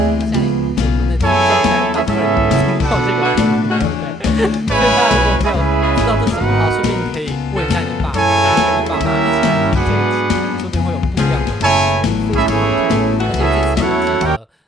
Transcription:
Already playing: upright bass D2, steel-string acoustic guitar E3 C4 D4 G#4, grand piano G#4 D5 E5 G#5
0.20 ride
0.33 upright bass C#2, steel-string acoustic guitar C#3 B3 F4 G#4, grand piano F3 G#3 B3, kick, ride
0.77 upright bass B1, steel-string acoustic guitar C#3 B3 F4 G#4, kick, snare, hi-hat pedal, ride
1.20 upright bass F#2, trombone section C#3 E3 A3, steel-string acoustic guitar F#3 B3 E4 A4, trumpet section E4 A4 C#5 G#5, kick, ride
1.48 saxophone section E3 A3 B3 G#4
1.64 upright bass E2, steel-string acoustic guitar F#3 B3 E4 A4, kick, snare, hi-hat pedal, ride
1.94 trombone section A3 C#4 E4, trumpet section C#4 G#4 A4 E5, ride
2.06 upright bass G#2, steel-string acoustic guitar F#3 B3 E4 A4, trombone section B3 C#4 E4, trumpet section C#4 G#4 A4 E5, kick, snare, ride
2.37 kick
2.50 upright bass C#3, steel-string acoustic guitar F#3 B3 E4 A4, snare, hi-hat pedal, ride
2.80 trombone section A3 D4 F#4, trumpet section D4 A4 B4 F#5, kick, crash
2.93 upright bass B2, steel-string acoustic guitar B2 A3 D4
2.97 steel-string acoustic guitar F#4
3.22 saxophone section D3 A3 B3 F#4
3.37 upright bass A2, steel-string acoustic guitar B2 A3 D4 F#4, kick, snare, hi-hat pedal, ride
3.69 saxophone section D3 G#3 C#4 F#4
3.80 upright bass E2, steel-string acoustic guitar E3 D4 G#4 C#5, kick, ride
4.24 upright bass D2, steel-string acoustic guitar E3 D4 G#4 C#5, kick, snare, hi-hat pedal, ride
4.54 ride
4.67 upright bass A1, trombone section C#3 E3 G#3, steel-string acoustic guitar A3 C#4 G#4 B4, trumpet section E4 B4 C#5 G#5, kick, ride
4.98 muted upright bass stroke
5.11 upright bass B1, steel-string acoustic guitar A3 C#4 G#4 B4, kick, snare, hi-hat pedal, ride
5.40 trombone section G#3 C#4 E4, muted upright bass stroke, kick, ride
5.45 trumpet section C#4 G#4 B4 E5
5.54 upright bass C#2, steel-string acoustic guitar A3 C#4 G#4 B4, trumpet section C#4, kick
5.58 trombone section G#3 C#4 E4, trumpet section G#4 B4 E5
5.82 saxophone section C#3 G#3 B3 G#4
5.96 upright bass A1, steel-string acoustic guitar A3 C#4 G#4 B4, kick, snare, hi-hat pedal, ride
6.11 upright bass G#1
6.26 upright bass E1, snare, ride
6.30 trombone section B3 F#4, trumpet section D#4 A#4 B4 F#5
6.40 upright bass G#1, steel-string acoustic guitar G#3 B3 F#4 A#4
6.70 muted upright bass stroke
6.83 upright bass A#1, steel-string acoustic guitar G#3 B3 F#4 A#4, kick, snare, hi-hat pedal, ride
7.13 muted upright bass stroke, ride
7.26 upright bass C#2, steel-string acoustic guitar C#3 B3 F4, kick, ride
7.30 steel-string acoustic guitar A4
7.56 saxophone section F3 B3 C#4 A4
7.68 upright bass F2, steel-string acoustic guitar C#3 B3 F4 A4, kick, snare, hi-hat pedal, ride
8.00 kick
8.13 upright bass F#2, trombone section C#3, steel-string acoustic guitar F#3 A3 E4 G#4, trumpet section E4 A4 C#5 G#5, kick, ride
8.17 trombone section E3 A3
8.43 saxophone section F#3 A3 E4 A4
8.56 upright bass E2, steel-string acoustic guitar F#3 A3 E4 G#4, kick, snare, hi-hat pedal, ride
8.86 trombone section A3 C#4 E4, ride
8.91 trumpet section C#4 G#4 A4 E5
9.00 upright bass D#2, steel-string acoustic guitar D#3 G3 C#4 E4, trombone section A#3 C#4 E4, trumpet section C#4, kick, ride
9.04 trumpet section G4 A#4 E5
9.43 upright bass G2, steel-string acoustic guitar D#3 G3 C#4 E4, kick, snare, hi-hat pedal, ride
9.73 trombone section B3 D4 F#4, trumpet section D4 G#4 B4 F#5, kick, crash
9.86 upright bass G#2, steel-string acoustic guitar G#2 F#3 B3 D4
10.30 upright bass F#2, steel-string acoustic guitar G#2 F#3 B3 D4, kick, snare, hi-hat pedal, ride
10.59 ride
10.73 upright bass F2, steel-string acoustic guitar C#3 B3 F4 G#4, kick, ride
11.03 kick
11.17 upright bass C#2, steel-string acoustic guitar C#3 B3 F4 G#4, saxophone section F3 B3 C#4 G#4, kick, snare, hi-hat pedal, ride
11.31 upright bass B1
11.45 upright bass G#1, snare, ride
11.60 upright bass F#1, trombone section C#3 E3 A3, steel-string acoustic guitar F#3 B3 E4 A4, trumpet section E4 A4 C#5 G#5, kick, ride
12.04 upright bass A1, steel-string acoustic guitar F#3 B3 E4 A4, kick, snare, hi-hat pedal, ride
12.33 trombone section A3 C#4 E4, trumpet section C#4 G#4 A4 E5, kick, ride
12.47 upright bass G#1, trombone section E3 A3 C#4, steel-string acoustic guitar F#3 B3 E4 A4, trumpet section A3 E4 G#4 C#5, kick, ride
12.76 muted upright bass stroke
12.90 upright bass A1, steel-string acoustic guitar F#3 B3 E4 A4, kick, snare, hi-hat pedal, ride
13.19 saxophone section E3 A3 B3 F#4, ride
13.33 upright bass C#2, steel-string acoustic guitar F#3 B3 E4, kick, ride
13.37 trombone section A3 C#4 E4, trumpet section C#4 G#4 A4 E5, steel-string acoustic guitar A4
13.63 ride
13.76 upright bass E2, steel-string acoustic guitar F#3 B3 E4, trumpet section E5, kick, snare, hi-hat pedal, ride
13.80 trombone section A3 C#4 F#4, trumpet section E4 A4 C#5 F#5, steel-string acoustic guitar A4
14.07 ride
14.20 upright bass D#2, steel-string acoustic guitar D#3 A#3 C#4 G4, trombone section A#3 C#4 G4, trumpet section C#5, kick, ride
14.25 trumpet section D#4 A#4 G5

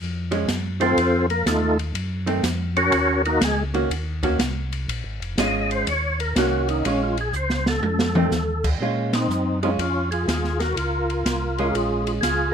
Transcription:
0.00 tonewheel organ F2
0.31 hollow-body jazz guitar F3 G#3 C#4, ride
0.47 tonewheel organ F#2, kick, snare, hi-hat pedal, ride
0.80 hollow-body jazz guitar D#3 A3 C4, tonewheel organ C4 F4 A4 C5, ride
0.96 tonewheel organ F2, kick, ride
1.30 tonewheel organ A#3 A#4, ride
1.45 tonewheel organ D#2 A3 D#4 F4 A4, kick, snare, hi-hat pedal, ride
1.79 ride
1.94 tonewheel organ F#2, kick, ride
2.26 hollow-body jazz guitar D#3 A3 C4, ride
2.43 tonewheel organ F2, kick, snare, hi-hat pedal, ride
2.77 tonewheel organ C#4 F#4 A#4 C#5, ride
2.92 tonewheel organ D#2, kick, ride
3.25 tonewheel organ A#3 D#4 F#4 A#4, ride
3.41 tonewheel organ C#2 G#4, kick, snare, hi-hat pedal, ride
3.45 tonewheel organ G#3
3.74 hollow-body jazz guitar D#3 A#3 C#4 F#4, ride
3.90 tonewheel organ D#2, kick, ride
4.23 hollow-body jazz guitar D#3 A#3 C#4 F#4, kick, ride
4.39 tonewheel organ C2, snare, hi-hat pedal, ride
4.72 ride
4.88 tonewheel organ A#1, kick, ride
5.04 tonewheel organ G#1
5.20 tonewheel organ F1, ride
5.37 tonewheel organ G#1 D#5, hollow-body jazz guitar G#3 C#4 F4, kick, snare, hi-hat pedal, ride
5.71 tonewheel organ C5, ride
5.86 tonewheel organ D#2 C#5, kick, ride
6.20 tonewheel organ A#4, ride
6.36 tonewheel organ C2 F#4, hollow-body jazz guitar D#3 A#3 C#4 F#4, kick, snare, hi-hat pedal, ride
6.69 tonewheel organ D#4, ride
6.84 tonewheel organ A#1 C#4, hollow-body jazz guitar G#3 C#4 F4, kick, ride
7.03 tonewheel organ F4
7.17 tonewheel organ G#4, ride
7.33 tonewheel organ C#2 C5, hi-hat pedal
7.50 snare
7.66 tonewheel organ A4, snare
7.81 tonewheel organ F2, high tom
7.99 snare
8.15 hollow-body jazz guitar D#3 A3 C4, mid tom
8.31 tonewheel organ D#2, snare, hi-hat pedal
8.64 kick, crash
8.80 tonewheel organ A#2, hollow-body jazz guitar G#3 C#4 F4, kick
9.13 tonewheel organ C4 D#4, snare, ride
9.29 tonewheel organ F#2, hi-hat pedal
9.63 hollow-body jazz guitar G#3 C#4 F4, tonewheel organ C4 D#4, ride
9.79 tonewheel organ F2 C#4 F4, kick, ride
10.11 tonewheel organ F4 G#4, ride
10.28 tonewheel organ D#2 F4 G#4, kick, snare, hi-hat pedal, ride
10.44 snare
10.60 tonewheel organ F#4 A#4, snare, ride
10.74 tonewheel organ C#2 F4 A#4, kick, ride
11.10 ride
11.25 tonewheel organ C2, kick, snare, hi-hat pedal, ride
11.58 hollow-body jazz guitar G#3 C#4 F4, ride
11.71 tonewheel organ A#1 F4 G#4, kick, ride
12.04 tonewheel organ F4 G#4, ride
12.21 tonewheel organ C#2 F4 G#4, kick, snare, hi-hat pedal, ride

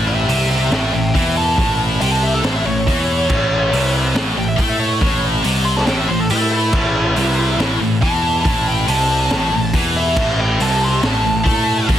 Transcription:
Already playing: picked electric bass A1, distorted electric guitar A2
0.08 lead electric guitar G4 E5
0.28 picked electric bass C2, distorted electric guitar C3, lead electric guitar G4 E5, open hi-hat
0.50 lead electric guitar G4 E5
0.71 picked electric bass A1, distorted electric guitar A2, lead electric guitar E5 G5, snare, open hi-hat
0.93 picked electric bass A1, distorted electric guitar A2, lead electric guitar E5 G5
1.15 picked electric bass E2, distorted electric guitar E3, lead electric guitar E5 G5, kick, open hi-hat
1.37 lead electric guitar A5
1.57 picked electric bass A1, distorted electric guitar A2, kick, open hi-hat
2.00 picked electric bass C2, distorted electric guitar C3, lead electric guitar G5, open hi-hat
2.12 lead electric guitar A5
2.23 lead electric guitar E5
2.34 lead electric guitar A4
2.44 picked electric bass A1, distorted electric guitar A2, lead electric guitar C5, snare, open hi-hat
2.55 lead electric guitar E5
2.65 picked electric bass A1, distorted electric guitar A2, lead electric guitar C#5
2.87 picked electric bass E2, distorted electric guitar E3, kick, open hi-hat
3.29 picked electric bass A1, distorted electric guitar A2, kick, crash
3.71 picked electric bass C2, distorted electric guitar C3, open hi-hat
4.15 picked electric bass A1, distorted electric guitar A2, snare, open hi-hat
4.37 picked electric bass A1, distorted electric guitar A2, lead electric guitar G5
4.48 lead electric guitar E5
4.57 picked electric bass A2, distorted electric guitar A3, lead electric guitar G5, kick, open hi-hat
4.69 lead electric guitar E5
4.79 lead electric guitar C#5
5.01 picked electric bass A1, distorted electric guitar A2, kick, open hi-hat
5.44 picked electric bass C2, distorted electric guitar C3, open hi-hat
5.65 lead electric guitar C6
5.76 lead electric guitar A5, snare
5.86 picked electric bass A1, distorted electric guitar A2, lead electric guitar G5, snare, open hi-hat
5.97 lead electric guitar E5
6.08 picked electric bass A1, distorted electric guitar A2, lead electric guitar C5
6.20 lead electric guitar A4
6.30 picked electric bass A2, distorted electric guitar A3, lead electric guitar G4, open hi-hat
6.41 lead electric guitar E4
6.52 lead electric guitar E4
6.73 picked electric bass A1, distorted electric guitar A2, kick, crash
7.16 picked electric bass C2, distorted electric guitar C3, open hi-hat
7.58 picked electric bass A1, distorted electric guitar A2, snare, open hi-hat
7.81 picked electric bass A1, distorted electric guitar A2
8.02 picked electric bass E2, distorted electric guitar E3, lead electric guitar A5, kick, open hi-hat
8.45 picked electric bass A1, distorted electric guitar A2, lead electric guitar A5, kick, open hi-hat
8.68 lead electric guitar G5
8.88 picked electric bass C2, distorted electric guitar C3, lead electric guitar A5, open hi-hat
9.30 picked electric bass A1, distorted electric guitar A2, snare, open hi-hat
9.52 picked electric bass A1, distorted electric guitar A2
9.73 picked electric bass E2, distorted electric guitar E3, kick, open hi-hat
9.97 lead electric guitar E5
10.16 picked electric bass A1, distorted electric guitar A2, kick, crash
10.41 lead electric guitar G5
10.60 picked electric bass C2, distorted electric guitar C3, lead electric guitar A5, open hi-hat
10.84 lead electric guitar C6
11.03 picked electric bass A1, distorted electric guitar A2, lead electric guitar A5, snare, open hi-hat
11.24 picked electric bass A1, distorted electric guitar A2
11.44 picked electric bass A2, distorted electric guitar A3, kick, open hi-hat
11.87 picked electric bass A1, distorted electric guitar A2, kick, open hi-hat

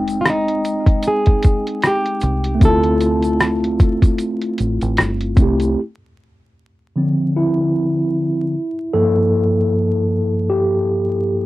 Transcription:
Already playing: fingered electric bass F1, tine electric piano G#3 C4 D#4 G5
0.07 closed hi-hat, shaker
0.21 nylon-string guitar F4
0.25 cross-stick, closed hi-hat, shaker
0.29 nylon-string guitar D#4
0.48 closed hi-hat
0.65 closed hi-hat, shaker
0.87 kick, closed hi-hat
1.03 closed hi-hat, shaker
1.08 nylon-string guitar G#4
1.26 kick, closed hi-hat
1.43 kick, closed hi-hat, shaker
1.67 closed hi-hat
1.82 cross-stick, closed hi-hat, shaker
1.87 nylon-string guitar G4
2.06 closed hi-hat
2.21 fingered electric bass C2, closed hi-hat, shaker
2.44 closed hi-hat
2.55 tine electric piano A3
2.59 fingered electric bass D2, tine electric piano C4, kick, closed hi-hat, shaker
2.64 tine electric piano E4, nylon-string guitar A4
2.68 tine electric piano F4
2.84 closed hi-hat
3.01 closed hi-hat, shaker
3.23 closed hi-hat, shaker
3.40 cross-stick, closed hi-hat, shaker
3.64 closed hi-hat
3.79 kick, closed hi-hat, shaker
4.02 kick, closed hi-hat, shaker
4.18 closed hi-hat, shaker
4.42 closed hi-hat
4.58 fingered electric bass A1, closed hi-hat, shaker
4.82 fingered electric bass A1, closed hi-hat, shaker
4.97 fingered electric bass G1, cross-stick, closed hi-hat, shaker
5.21 closed hi-hat
5.36 fingered electric bass C2, tine electric piano A3 C4, kick, closed hi-hat, shaker
5.40 tine electric piano E4 G4
5.60 closed hi-hat, shaker
6.96 tine electric piano D3 F3 C4
7.36 tine electric piano E4
8.93 tine electric piano G2 F3 A#3 A4
10.50 tine electric piano G4

